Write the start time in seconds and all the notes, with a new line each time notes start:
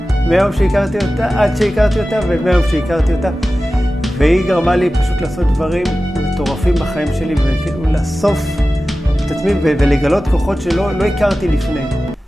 Already playing: A4
0.09 B1 D3 B3 F#4 A4 B4 D5 F#5, kick, closed hi-hat, high bongo
0.40 closed hi-hat
0.56 C#2 B3 D4 A4 A5, kick
0.70 closed hi-hat
0.87 closed hi-hat
1.00 B1 D3 B3 A4 F#5, finger snap, snare, closed hi-hat
1.18 F#5
1.30 B1 D3 B3 A4 F#5, closed hi-hat, high bongo
1.48 closed hi-hat
1.61 finger snap, snare, closed hi-hat
1.78 A1 D3 B3 A4 E5, kick
1.91 E5, snare, closed hi-hat
2.09 high bongo
2.21 B1 D3 B3 A4, closed hi-hat, low bongo
2.39 high bongo
2.52 B1 D5, kick, high bongo
2.82 high bongo
2.99 C#2 B3 D4 A4 E5, kick
3.43 B1 D3 B3 A4 D5, finger snap, kick, snare
3.60 E5
3.73 B1 D3 B3 A4 F#5, kick, high bongo
4.04 finger snap, snare, high bongo
4.20 A1 D3 B3 A4 D5, kick, high bongo
4.33 D5
4.51 high bongo
4.64 B1 D3 B3 A4, low bongo
4.81 high bongo
4.94 F#1 F#3 E4 A4 E5 F#5, kick, closed hi-hat, high bongo
5.25 closed hi-hat
5.41 G1 F#3 E4 A4 A5, kick
5.55 closed hi-hat
5.72 closed hi-hat
5.85 F#1 F#3 E4 A4 F#5, finger snap, snare, closed hi-hat
6.02 F#5
6.15 F#1 F#3 E4 A4 F#5, closed hi-hat, high bongo
6.33 closed hi-hat
6.46 finger snap, snare, closed hi-hat
6.63 E1 F#3 E4 A4 E5, kick
6.76 E5, snare, closed hi-hat
6.93 high bongo
7.06 F#1 F#3 E4 A4, closed hi-hat, low bongo
7.24 high bongo
7.36 D2 E3 D4 E4 A4 D5, kick, closed hi-hat, high bongo
7.67 closed hi-hat
7.84 E2 E3 D4 A4 F#5, kick
7.97 closed hi-hat
8.14 closed hi-hat
8.27 D2 E3 D4 A4 E5, closed hi-hat
8.44 E5
8.58 D2 E3 D4 A4 E5, kick, closed hi-hat, high bongo
8.75 closed hi-hat
8.88 finger snap, snare, closed hi-hat
9.05 C#2 E3 D4 A4 D5, kick
9.18 E5, snare, closed hi-hat
9.36 high bongo
9.49 D2 E3 D4 A4, closed hi-hat, low bongo
9.66 high bongo
9.79 B1 D3 B3 F#4 A4 B4 D5 F#5, kick, closed hi-hat, high bongo
10.10 closed hi-hat
10.26 C#2 B3 D4 A4 A5, kick
10.40 closed hi-hat
10.57 closed hi-hat
10.70 B1 D3 B3 A4 F#5, finger snap, snare, closed hi-hat
10.87 F#5
11.00 B1 D3 B3 A4 F#5, closed hi-hat, high bongo
11.17 closed hi-hat
11.31 finger snap, snare, closed hi-hat
11.47 A1 D3 B3 A4 E5, kick
11.61 E5, snare, closed hi-hat
11.78 high bongo
11.91 B1 D3 B3 A4, closed hi-hat, low bongo
12.08 high bongo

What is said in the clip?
מהיום שהכרתי אותה עד שהכרתי אותה ומהיום שהכרתי אותה. והיא גרמה לי פשוט לעשות דברים מטורפים בחיים שלי, וכאילו לאסוף את עצמי ולגלות כוחות שלא לא הכרתי לפני.